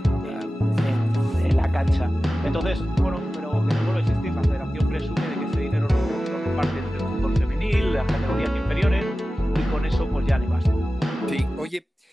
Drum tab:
CC |----------------|----------------|x---------------|----------------|
HH |x-x-x-x-x-x-x-x-|x-x-x-x-x-xxx-x-|x-x-x-x-x-x-x-x-|x-x-x-x-x-x-x-x-|
SD |----o-------o---|-o--o-------o---|----o-------o---|-o--o-------o---|
BD |o-------o-o-----|o-----o-o-o---o-|o-------o-o-----|o-----o-o-o---o-|